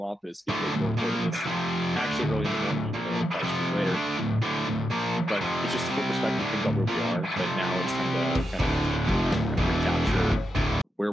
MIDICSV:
0, 0, Header, 1, 4, 480
1, 0, Start_track
1, 0, Key_signature, -1, "minor"
1, 0, Tempo, 490998
1, 486, Time_signature, 4, 2, 24, 8
1, 10575, End_track
2, 0, Start_track
2, 0, Title_t, "Distorted electric guitar"
2, 0, Program_c, 0, 30
2, 481, Note_on_c, 0, 38, 86
2, 483, Note_on_c, 0, 45, 89
2, 484, Note_on_c, 0, 50, 97
2, 710, Note_off_c, 0, 38, 0
2, 715, Note_off_c, 0, 45, 0
2, 717, Note_off_c, 0, 50, 0
2, 722, Note_on_c, 0, 38, 51
2, 726, Note_on_c, 0, 45, 58
2, 916, Note_off_c, 0, 38, 0
2, 918, Note_off_c, 0, 45, 0
2, 964, Note_on_c, 0, 46, 68
2, 967, Note_on_c, 0, 53, 87
2, 969, Note_on_c, 0, 58, 86
2, 1197, Note_off_c, 0, 46, 0
2, 1199, Note_off_c, 0, 53, 0
2, 1200, Note_off_c, 0, 58, 0
2, 1439, Note_on_c, 0, 41, 87
2, 1444, Note_on_c, 0, 48, 83
2, 1451, Note_on_c, 0, 53, 95
2, 1910, Note_off_c, 0, 48, 0
2, 1914, Note_off_c, 0, 53, 0
2, 1914, Note_on_c, 0, 50, 77
2, 1915, Note_off_c, 0, 41, 0
2, 1918, Note_on_c, 0, 57, 86
2, 1920, Note_on_c, 0, 62, 84
2, 2152, Note_off_c, 0, 50, 0
2, 2154, Note_off_c, 0, 57, 0
2, 2155, Note_off_c, 0, 62, 0
2, 2164, Note_on_c, 0, 38, 59
2, 2169, Note_on_c, 0, 45, 66
2, 2356, Note_off_c, 0, 38, 0
2, 2359, Note_off_c, 0, 45, 0
2, 2396, Note_on_c, 0, 38, 82
2, 2400, Note_on_c, 0, 45, 95
2, 2401, Note_on_c, 0, 50, 92
2, 2633, Note_off_c, 0, 38, 0
2, 2635, Note_off_c, 0, 45, 0
2, 2636, Note_off_c, 0, 50, 0
2, 2644, Note_on_c, 0, 38, 50
2, 2646, Note_on_c, 0, 45, 62
2, 2836, Note_off_c, 0, 38, 0
2, 2837, Note_off_c, 0, 45, 0
2, 2887, Note_on_c, 0, 46, 71
2, 2893, Note_on_c, 0, 53, 88
2, 2893, Note_on_c, 0, 58, 92
2, 3119, Note_off_c, 0, 46, 0
2, 3121, Note_off_c, 0, 53, 0
2, 3122, Note_off_c, 0, 58, 0
2, 3367, Note_on_c, 0, 41, 92
2, 3373, Note_on_c, 0, 48, 93
2, 3378, Note_on_c, 0, 53, 101
2, 3839, Note_off_c, 0, 41, 0
2, 3842, Note_off_c, 0, 48, 0
2, 3844, Note_off_c, 0, 53, 0
2, 3845, Note_on_c, 0, 50, 81
2, 3850, Note_on_c, 0, 57, 86
2, 3850, Note_on_c, 0, 62, 94
2, 4078, Note_off_c, 0, 50, 0
2, 4080, Note_off_c, 0, 62, 0
2, 4081, Note_off_c, 0, 57, 0
2, 4090, Note_on_c, 0, 38, 62
2, 4093, Note_on_c, 0, 45, 67
2, 4280, Note_off_c, 0, 38, 0
2, 4281, Note_off_c, 0, 45, 0
2, 4320, Note_on_c, 0, 38, 80
2, 4323, Note_on_c, 0, 45, 100
2, 4330, Note_on_c, 0, 50, 109
2, 4552, Note_off_c, 0, 38, 0
2, 4557, Note_off_c, 0, 45, 0
2, 4561, Note_off_c, 0, 50, 0
2, 4564, Note_on_c, 0, 38, 55
2, 4572, Note_on_c, 0, 45, 65
2, 4757, Note_off_c, 0, 38, 0
2, 4761, Note_off_c, 0, 45, 0
2, 4800, Note_on_c, 0, 46, 89
2, 4808, Note_on_c, 0, 53, 86
2, 4810, Note_on_c, 0, 58, 87
2, 5036, Note_off_c, 0, 46, 0
2, 5040, Note_off_c, 0, 53, 0
2, 5041, Note_off_c, 0, 58, 0
2, 5291, Note_on_c, 0, 41, 89
2, 5292, Note_on_c, 0, 48, 94
2, 5298, Note_on_c, 0, 53, 96
2, 5762, Note_off_c, 0, 41, 0
2, 5763, Note_off_c, 0, 48, 0
2, 5766, Note_off_c, 0, 53, 0
2, 5773, Note_on_c, 0, 48, 85
2, 5777, Note_on_c, 0, 55, 85
2, 5780, Note_on_c, 0, 60, 98
2, 6243, Note_off_c, 0, 48, 0
2, 6245, Note_off_c, 0, 55, 0
2, 6247, Note_off_c, 0, 60, 0
2, 6253, Note_on_c, 0, 38, 88
2, 6259, Note_on_c, 0, 45, 94
2, 6263, Note_on_c, 0, 50, 102
2, 6472, Note_off_c, 0, 38, 0
2, 6478, Note_off_c, 0, 45, 0
2, 6484, Note_on_c, 0, 38, 57
2, 6489, Note_off_c, 0, 50, 0
2, 6490, Note_on_c, 0, 45, 58
2, 6678, Note_off_c, 0, 38, 0
2, 6681, Note_off_c, 0, 45, 0
2, 6721, Note_on_c, 0, 46, 85
2, 6727, Note_on_c, 0, 53, 84
2, 6729, Note_on_c, 0, 58, 90
2, 6957, Note_off_c, 0, 46, 0
2, 6960, Note_off_c, 0, 53, 0
2, 6961, Note_off_c, 0, 58, 0
2, 7210, Note_on_c, 0, 41, 81
2, 7219, Note_on_c, 0, 48, 90
2, 7221, Note_on_c, 0, 53, 105
2, 7678, Note_off_c, 0, 48, 0
2, 7682, Note_off_c, 0, 41, 0
2, 7688, Note_off_c, 0, 53, 0
2, 7690, Note_on_c, 0, 48, 74
2, 7690, Note_on_c, 0, 55, 94
2, 7696, Note_on_c, 0, 60, 88
2, 8161, Note_off_c, 0, 48, 0
2, 8162, Note_off_c, 0, 55, 0
2, 8165, Note_off_c, 0, 60, 0
2, 8411, Note_on_c, 0, 38, 90
2, 8413, Note_on_c, 0, 45, 87
2, 8420, Note_on_c, 0, 50, 96
2, 8882, Note_off_c, 0, 38, 0
2, 8883, Note_off_c, 0, 45, 0
2, 8886, Note_off_c, 0, 50, 0
2, 8887, Note_on_c, 0, 41, 89
2, 8891, Note_on_c, 0, 48, 110
2, 8894, Note_on_c, 0, 53, 92
2, 9120, Note_off_c, 0, 41, 0
2, 9122, Note_off_c, 0, 48, 0
2, 9123, Note_off_c, 0, 53, 0
2, 9128, Note_on_c, 0, 38, 70
2, 9131, Note_on_c, 0, 45, 71
2, 9319, Note_off_c, 0, 38, 0
2, 9320, Note_off_c, 0, 45, 0
2, 9367, Note_on_c, 0, 40, 100
2, 9371, Note_on_c, 0, 47, 93
2, 9376, Note_on_c, 0, 52, 102
2, 9838, Note_off_c, 0, 40, 0
2, 9839, Note_off_c, 0, 47, 0
2, 9843, Note_off_c, 0, 52, 0
2, 9843, Note_on_c, 0, 45, 98
2, 9844, Note_on_c, 0, 38, 91
2, 9850, Note_on_c, 0, 50, 106
2, 10076, Note_off_c, 0, 45, 0
2, 10077, Note_off_c, 0, 38, 0
2, 10080, Note_off_c, 0, 50, 0
2, 10315, Note_on_c, 0, 38, 86
2, 10323, Note_on_c, 0, 45, 87
2, 10325, Note_on_c, 0, 50, 83
2, 10575, Note_off_c, 0, 38, 0
2, 10575, Note_off_c, 0, 45, 0
2, 10575, Note_off_c, 0, 50, 0
2, 10575, End_track
3, 0, Start_track
3, 0, Title_t, "Picked electric bass"
3, 0, Program_c, 1, 34
3, 8409, Note_on_c, 1, 26, 92
3, 8854, Note_off_c, 1, 26, 0
3, 8883, Note_on_c, 1, 29, 92
3, 9108, Note_off_c, 1, 29, 0
3, 9120, Note_on_c, 1, 26, 83
3, 9346, Note_off_c, 1, 26, 0
3, 9364, Note_on_c, 1, 28, 97
3, 9811, Note_off_c, 1, 28, 0
3, 9844, Note_on_c, 1, 26, 97
3, 10067, Note_off_c, 1, 26, 0
3, 10320, Note_on_c, 1, 26, 81
3, 10575, Note_off_c, 1, 26, 0
3, 10575, End_track
4, 0, Start_track
4, 0, Title_t, "Drums"
4, 8167, Note_on_c, 9, 49, 113
4, 8167, Note_on_c, 9, 57, 55
4, 8169, Note_on_c, 9, 36, 100
4, 8264, Note_off_c, 9, 49, 0
4, 8264, Note_off_c, 9, 57, 0
4, 8267, Note_off_c, 9, 36, 0
4, 8408, Note_on_c, 9, 36, 102
4, 8506, Note_off_c, 9, 36, 0
4, 8650, Note_on_c, 9, 57, 62
4, 8747, Note_off_c, 9, 57, 0
4, 8887, Note_on_c, 9, 36, 100
4, 8984, Note_off_c, 9, 36, 0
4, 9117, Note_on_c, 9, 38, 115
4, 9117, Note_on_c, 9, 57, 58
4, 9215, Note_off_c, 9, 38, 0
4, 9215, Note_off_c, 9, 57, 0
4, 9365, Note_on_c, 9, 36, 107
4, 9463, Note_off_c, 9, 36, 0
4, 9606, Note_on_c, 9, 57, 66
4, 9704, Note_off_c, 9, 57, 0
4, 9845, Note_on_c, 9, 36, 107
4, 9942, Note_off_c, 9, 36, 0
4, 10083, Note_on_c, 9, 36, 108
4, 10084, Note_on_c, 9, 57, 62
4, 10180, Note_off_c, 9, 36, 0
4, 10182, Note_off_c, 9, 57, 0
4, 10322, Note_on_c, 9, 36, 110
4, 10420, Note_off_c, 9, 36, 0
4, 10575, End_track
0, 0, End_of_file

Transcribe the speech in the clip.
office because we're recording this actually early in the morning, even though it'll probably stream later but it's just a cool perspective to think about where we are. But now it's time to kind of, you know, kind of recapture where